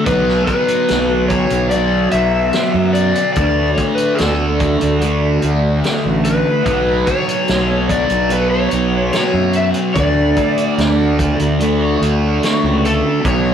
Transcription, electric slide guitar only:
0.06 B4
0.46 B4
1.28 C#5
1.70 D5
2.12 E5
2.93 D5
3.33 D5
3.74 C#5
3.95 B4
4.15 A4
6.25 B4
7.07 C#5
7.90 D5
8.32 B4
8.50 C#5
9.13 C#5
9.56 E5
9.94 D5
11.80 C#5
12.86 A4
13.28 C#5

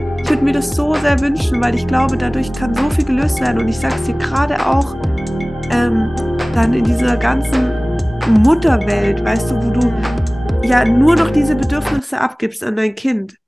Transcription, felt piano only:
Already playing: F3 D#4 G4 G#4
0.25 F3 D#4 G4 G#4
1.37 F3 D#4
1.42 G4 G#4
2.06 F3 D#4 G4
2.11 G#4
3.18 D#3 C4
3.23 F4 G4
3.88 D#3 C4 F4
3.92 G4
5.00 D#3 C4
5.06 F4 G4
5.70 D#3 C4 F4
5.74 G4
6.15 D#3 C4 F4 G4
6.60 D#3 C4 F4
6.64 G4
6.81 A#3 G#4
6.90 D#5
7.52 A#3 G#4 D#5
8.63 A#3 G#4
8.71 D#5
9.33 A#3 G#4
9.38 D#5
10.46 G#3 F4
10.51 A#4 C5
11.15 G#3 F4 A#4
11.19 C5

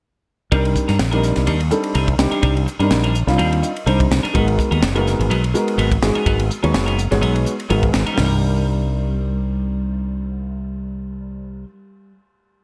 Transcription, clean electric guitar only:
0.52 G3 D4 D#4 A#4
0.65 muted clean electric guitar stroke
0.75 muted clean electric guitar stroke
0.88 D4 D#4 A#4
0.99 muted clean electric guitar stroke
1.11 D4 D#4 A#4
1.36 muted clean electric guitar stroke
1.47 G3 D4 D#4 A#4
1.60 muted clean electric guitar stroke
1.71 muted clean electric guitar stroke
1.94 G3 D4 D#4 A#4
2.07 muted clean electric guitar stroke
2.18 muted clean electric guitar stroke
2.31 D4 D#4 A#4
2.42 G3 D4 D#4 A#4
2.55 muted clean electric guitar stroke
2.66 muted clean electric guitar stroke
2.79 D4 D#4 A#4
2.91 muted clean electric guitar stroke
3.04 D4 D#4 A#4
3.28 muted clean electric guitar stroke
3.38 G3 D4 D#4 A#4
3.51 muted clean electric guitar stroke
3.62 muted clean electric guitar stroke
3.86 G3 D4 D#4 A#4
3.99 muted clean electric guitar stroke
4.11 muted clean electric guitar stroke
4.23 D4 D#4 A#4
4.34 F#3 B3 D#4 A#4
4.47 muted clean electric guitar stroke
4.59 muted clean electric guitar stroke
4.71 B3 D#4 A#4
4.82 muted clean electric guitar stroke
4.96 B3 D#4 A#4
5.20 muted clean electric guitar stroke
5.30 F#3 B3 D#4 A#4
5.43 muted clean electric guitar stroke
5.54 muted clean electric guitar stroke
5.78 F#3 B3 D#4 A#4
5.92 muted clean electric guitar stroke
6.02 muted clean electric guitar stroke
6.15 B3 D#4 A#4
6.26 F#3 B3 D#4 A#4
6.40 muted clean electric guitar stroke
6.50 muted clean electric guitar stroke
6.63 B3 D#4 A#4
6.73 muted clean electric guitar stroke
6.86 B3 D#4 A#4
7.11 muted clean electric guitar stroke
7.21 F#3 B3 D#4 A#4
7.35 muted clean electric guitar stroke
7.45 muted clean electric guitar stroke
7.69 F#3 B3 D#4 A#4
7.83 muted clean electric guitar stroke
7.93 muted clean electric guitar stroke
8.07 B3 D#4 A#4
8.14 G3
8.25 A#4

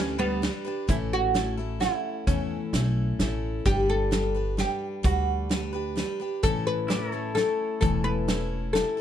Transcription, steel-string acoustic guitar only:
Already playing: G3 D4
0.00 G4 B4
0.18 D4 G4 B4
0.42 G3 D4 G4 B4
0.65 D4 G4 B4
0.88 A2 E3 A3 C#4 E4 A4
1.34 A3 C#4 E4 A4
1.57 A3 C#4 E4 A4
1.80 A3 C#4 E4 A4
2.28 A2 E3 A3 C#4 E4 A4
2.73 A3 C#4 E4 A4
3.20 A3 C#4 E4 A4
3.65 G3 D4 G4 B4
4.11 G3 D4 G4 B4
4.34 D4 G4 B4
4.57 G3 D4 G4 B4
5.03 G3 D4 B4
5.49 G3 D4 G4 B4
5.73 D4 G4 B4
5.96 G3 D4 G4 B4
6.20 D4 G4 B4
6.43 A2 E3 A3 C#4 E4 A4
6.88 A3 C#4 E4 A4
7.12 A3 C#4 E4 A4
7.35 A3 C#4 E4 A4
7.81 A2 E3 A3 C#4 E4 A4
8.28 A3 C#4 E4 A4
8.74 A3 C#4 E4 A4
8.97 A4

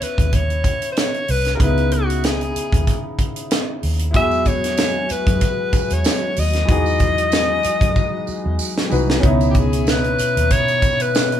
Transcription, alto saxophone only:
0.03 B4
0.35 C#5
0.92 C5
0.99 C#5
1.31 B4
1.55 A#4
1.62 B4
1.93 F#4
2.25 G#4
4.16 E5
4.47 C#5
5.12 B4
5.93 C#5
6.39 D#5
9.50 G4
9.57 G#4
9.89 B4
10.52 C#5
11.02 B4

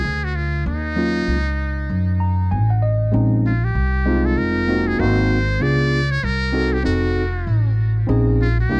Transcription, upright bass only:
0.04 D2
0.66 D#2
1.28 C#2
1.90 F#2
2.52 A1
3.14 A#1
3.75 C2
4.38 F1
4.99 G#1
5.61 C#2
6.23 C2
6.85 F1
7.47 A1
8.09 A#1
8.70 C2

